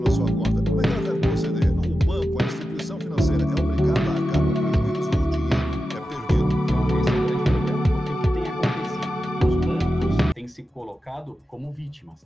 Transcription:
0.05 fretless electric bass A1, fm electric piano E3 G3 A3 C#4 G4, kick, closed hi-hat
0.27 closed hi-hat
0.45 fretless electric bass A1, closed hi-hat
0.65 fm electric piano E3 G3 A3 C#4 A4, closed hi-hat
0.84 fretless electric bass G1, snare, closed hi-hat
1.05 closed hi-hat
1.21 fretless electric bass A1, fm electric piano E3 G3 A3 C#4 G4, kick, snare, closed hi-hat
1.44 closed hi-hat
1.62 fretless electric bass E1, kick, closed hi-hat
1.83 closed hi-hat
2.01 kick, closed hi-hat
2.22 closed hi-hat
2.40 snare, closed hi-hat
2.61 closed hi-hat
2.79 closed hi-hat
3.00 closed hi-hat
3.17 fretless electric bass D2, fm electric piano D3 F#3 A3 C#4 E4, string section F#4 E5 C#6 D6, kick, closed hi-hat
3.39 closed hi-hat
3.57 fretless electric bass D2, closed hi-hat
3.77 fm electric piano D3 F#3 A3 C#4 F#4, closed hi-hat
3.96 fretless electric bass A1, snare, closed hi-hat
4.17 closed hi-hat
4.33 fretless electric bass D2, fm electric piano D3 F#3 A3 C#4 E4, closed hi-hat
4.56 closed hi-hat
4.73 fretless electric bass A1, kick, closed hi-hat
4.95 closed hi-hat
5.12 fretless electric bass D2, kick, closed hi-hat
5.34 closed hi-hat
5.52 snare, closed hi-hat
5.73 closed hi-hat
5.90 string section A4 F#5 B5, closed hi-hat
6.12 closed hi-hat
6.29 fretless electric bass B1, fm electric piano D3 F#3 A3 B3 F#4, kick, closed hi-hat
6.50 closed hi-hat
6.68 fretless electric bass B1, closed hi-hat
6.89 fm electric piano D3 F#3 A3 B3 A4, closed hi-hat
7.07 fretless electric bass A1, snare, closed hi-hat
7.28 closed hi-hat
7.45 fretless electric bass B1, fm electric piano D3 F#3 A3 B3 F#4, string section A5, kick, snare, closed hi-hat
7.67 closed hi-hat
7.85 kick, closed hi-hat
8.07 closed hi-hat
8.24 kick, closed hi-hat
8.45 closed hi-hat
8.63 snare, closed hi-hat
8.84 closed hi-hat
9.02 closed hi-hat
9.23 closed hi-hat
9.41 fretless electric bass E1, fm electric piano E3 G3 B3 D4 F#4, string section G3 E5, kick, closed hi-hat
9.62 closed hi-hat
9.80 fretless electric bass E1, closed hi-hat
10.00 fm electric piano E3 G3 B3 D4 G4, closed hi-hat
10.19 fretless electric bass D2, snare, closed hi-hat

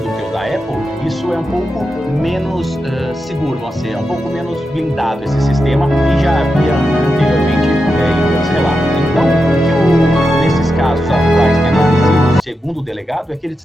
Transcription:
Already playing: grand piano A2 C#4 A4 E5
0.06 cello section A2, viola section E3, violin section E4 C#5, grand piano C#5 A5
0.31 grand piano A4
0.42 cello section A2, viola section E3, violin section E4 C#5
0.54 grand piano E4
0.73 double bass section A1, cello section A2, grand piano A2 G#5, viola section F#3, violin section C5
0.79 violin section E4
0.99 grand piano C4
1.08 cello section A2, viola section F#3, violin section C5
1.14 violin section E4
1.23 grand piano E4 F#4
1.43 double bass section B1, grand piano B1, cello section B2, viola section A3, violin section D#4 C5
1.70 grand piano C4
1.79 cello section B2, viola section A3, violin section D#4 C5, grand piano F#5
1.94 grand piano D#4 A4
2.18 double bass section E1, cello section E2, grand piano E2 E5, viola section G#3, violin section E4 B4
2.45 grand piano B3
2.57 cello section E2, viola section G#3, violin section E4 B4
2.72 grand piano G#4
2.97 cello section E2, viola section G#3, violin section E4 G#4, grand piano B4
3.25 grand piano G#4
3.37 cello section E2, viola section G#3, violin section E4
3.49 grand piano E4
3.75 cello section E2, grand piano B2, viola section G#3, violin section E4 C#5
4.00 grand piano B3
4.13 cello section E2, viola section G#3, violin section E4
4.26 grand piano G#4
4.51 cello section E2, viola section G#3, violin section E4 B4, grand piano B4
4.78 grand piano G#4
4.88 cello section E2, viola section G#3, violin section E4
5.03 grand piano E4
5.23 double bass section C#2, grand piano C#2 C#3, cello section C#2, trombone section C#3 C#4, viola section E4 G#4, trumpet G#4
5.41 viola section C#4 E4
5.56 viola section E4 G#4
5.60 grand piano C#4 E4 G#4
5.71 viola section C#4 E4
5.87 double bass section C#2, cello section C#2, viola section E4 G#4, oboe E4, clarinet E4, violin section C#5 E5, flute C#5, grand piano E5
5.91 grand piano C#2 C#3 E4 C#5, french horn section E3
6.04 viola section C#4 E4
6.21 grand piano C#4 E4 G#4, viola section E4 G#4
6.36 viola section C#4 E4
6.55 grand piano D#2 D#3 F#4 D#5 F#5, double bass section D#2, cello section D#2, trombone section D#3 C4, french horn section F#3, viola section D#4 G#4, oboe F#4, clarinet F#4, violin section D#5 F#5, flute D#5
6.72 viola section C4 F#4
6.87 grand piano C4 D#4 G#4, viola section D#4 G#4
7.04 viola section C4 F#4
7.20 grand piano D#2 D#3 G#4 D#5 G#5, double bass section D#2, cello section D#2, french horn section G#3, viola section D#4 G#4, clarinet G#4, oboe G#4, violin section D#5 G#5, flute D#5
7.38 viola section C4 F#4
7.54 grand piano C4 D#4 G#4, viola section D#4 G#4
7.72 viola section C4 F#4
7.86 grand piano E1 E2 F#4 F#5, double bass section E1, cello section E2, trombone section E3 C#4, viola section E4 G#4, clarinet F#4, oboe F#4, violin section D#5 F#5, flute D#5
7.91 french horn section F#3
8.06 viola section C#4 E4
8.16 grand piano C#4 G#4
8.22 viola section E4 G#4
8.36 viola section C#4 E4
8.50 grand piano E1 E2, double bass section E1, cello section E2, viola section E4 G#4
8.67 viola section C#4 E4
8.81 grand piano C#4 G#4
8.85 viola section E4 G#4
9.01 viola section C#4 E4
9.14 grand piano E1 E2 E4 C#5 E5, double bass section E1, cello section E2, clarinet E4, oboe E4, violin section C#5, flute C#5
9.18 french horn section E3, viola section E4 G#4, violin section E5
9.34 viola section C#4 E4
9.47 grand piano C#4 G#4, viola section E4 G#4
9.67 viola section C#4 E4
9.80 grand piano E1 E2, double bass section E1, cello section E2, viola section E4 G#4
9.99 viola section C#4 E4
10.14 grand piano C#4 G#4 C#5 C#6, french horn section C#4, viola section G#4, oboe C#5, clarinet C#5, flute A5, violin section A5 C#6
10.18 viola section E4
10.32 viola section C#4 E4
10.45 grand piano E1 E2, double bass section E1, cello section E2, viola section G#3 E4, trombone section B3, trumpet B4
10.63 viola section B3 G#4
10.76 viola section G#3 E4, grand piano B3 E4 G#4
10.96 viola section B3 G#4
11.06 grand piano E1 E2 A5
11.10 double bass section E1, cello section E2, viola section G#3 E4, french horn section G#3, oboe G#4, clarinet G#4, grand piano G#4 E5 G#5, violin section E5 G#5, flute E5
11.26 viola section B3 G#4
11.42 viola section G#3 E4, grand piano B3 E4 G#4
11.56 viola section B3 G#4
11.72 grand piano F#1 F#2 A4 F#5 A5, double bass section F#1, cello section F#2, viola section A3 D#4, french horn section A3, oboe A4, clarinet A4, violin section F#5 A5
11.76 flute F#5
11.88 viola section B3 F#4
12.02 viola section A3 D#4, grand piano B3 D#4 B4
12.20 viola section B3 F#4
12.34 grand piano F#1 F#2, viola section A3 D#4, oboe B4, violin section F#5 B5

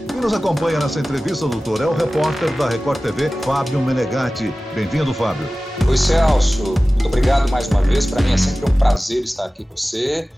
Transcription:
Already playing: ambient pad A3 F#4 C#5, riser
0.09 detuned saw bass F#1, kalimba C#4, kick, closed hi-hat
0.22 kalimba C#4, closed hi-hat
0.33 open hi-hat
0.46 closed hi-hat
0.57 detuned saw bass F#2, kick, closed hi-hat
0.70 closed hi-hat
0.81 open hi-hat
1.04 detuned saw bass F#1, kick, closed hi-hat
1.18 closed hi-hat
1.28 open hi-hat
1.41 closed hi-hat
1.52 kick, closed hi-hat
1.65 closed hi-hat
1.76 detuned saw bass F#1, open hi-hat
2.00 detuned saw bass F#1, kalimba F#4, kick, closed hi-hat
2.13 kalimba F#4, closed hi-hat
2.24 detuned saw bass F#1, open hi-hat
2.37 closed hi-hat
2.47 kalimba E4, kick, closed hi-hat
2.60 closed hi-hat
2.71 open hi-hat
2.95 kick, closed hi-hat
3.08 closed hi-hat
3.19 open hi-hat
3.32 detuned saw bass E1, kalimba F#4, closed hi-hat
3.43 kick, closed hi-hat
3.56 closed hi-hat
3.66 open hi-hat
5.81 detuned saw bass F#1, ambient pad A3 F#4 C#5, kalimba F#4, kick, closed hi-hat, crash
5.94 kalimba F#4, closed hi-hat
6.05 detuned saw bass F#1, open hi-hat
6.18 closed hi-hat
6.28 kalimba E4, kick, snare, closed hi-hat
6.52 open hi-hat
6.65 closed hi-hat
6.76 kick, closed hi-hat
6.89 closed hi-hat
7.00 kalimba E4, open hi-hat
7.13 detuned saw bass E1, closed hi-hat
7.23 kick, snare, closed hi-hat
7.37 closed hi-hat
7.47 open hi-hat
7.60 closed hi-hat
7.71 detuned saw bass F#1, kalimba C#4, kick, closed hi-hat
7.84 kalimba C#4, closed hi-hat
7.95 open hi-hat
8.08 closed hi-hat
8.18 detuned saw bass F#2, kick, snare, closed hi-hat
8.43 open hi-hat
8.56 closed hi-hat
8.66 detuned saw bass F#1, kick, closed hi-hat
8.79 closed hi-hat
8.90 open hi-hat

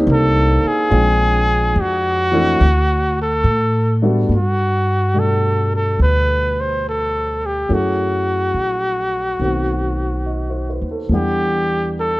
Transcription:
Already playing: grand piano D#3 A#3 C4 D4 D#4 G4
0.07 upright bass C2
0.12 trumpet A4
0.63 trumpet G#4, muted upright bass stroke
0.90 upright bass A#1, grand piano F3 G#3 C4 D4 G5
1.76 upright bass F2
1.82 trumpet F#4
2.32 grand piano E3 A3 C4 D4 E4
2.61 upright bass D2
3.22 trumpet A4
3.44 upright bass A2
4.02 grand piano G3 A3 B3 D4 F#4
4.29 upright bass G2
4.35 trumpet F#4
5.14 grand piano B2 G3 A3 D4 F#5
5.19 trumpet A4
5.76 trumpet A4
5.99 upright bass D2, trumpet B4
6.60 trumpet C5
6.89 trumpet A4
7.46 trumpet G4
7.69 upright bass F#2, grand piano F#3 A3 C#4 E4 G#4
7.74 trumpet F#4
8.54 upright bass A#1
9.39 upright bass B1, grand piano D#3 A3 B3 C4 F#4
10.26 grand piano D#5
10.50 grand piano C5
10.70 grand piano B4
10.81 upright bass D#2
10.91 grand piano A4
11.09 upright bass E2, grand piano E3 G3 B3
11.13 grand piano D4 F#5, trumpet G4
12.00 trumpet A4

